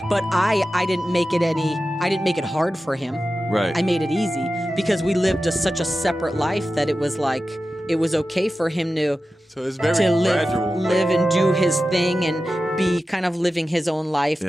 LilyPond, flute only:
\new Staff \with { instrumentName = "Flute" } { \time 3/4 \key a \minor \tempo 4 = 56 b''4. a''8 g''8 r8 | f''8 g''8 f''8 e''8 d''8 b'8 | a'2~ a'8 r8 | r4 c''4 b'8 a'8 | }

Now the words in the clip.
But I I didn't make it any. I didn't make it hard for him. Right. I made it easy because we lived just such a separate life that it was like it was okay for him to So it's very to live gradual. like- live and do his thing and be kind of living his own life, Yeah.